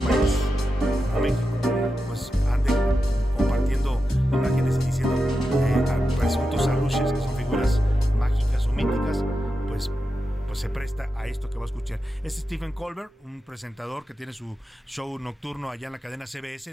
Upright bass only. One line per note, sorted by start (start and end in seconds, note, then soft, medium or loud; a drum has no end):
0.10 0.21 G#1 medium
0.22 1.24 G1 medium
1.28 2.17 A#1 medium
2.21 muted upright bass stroke soft
2.34 3.35 G1 medium
3.39 4.06 G1 medium
4.10 4.43 C2 medium
4.45 5.47 F1 medium
5.51 6.17 F1 medium
6.21 6.54 D#2 medium
6.56 7.60 F1 medium
7.63 8.77 G#1 medium
8.80 12.76 G1 medium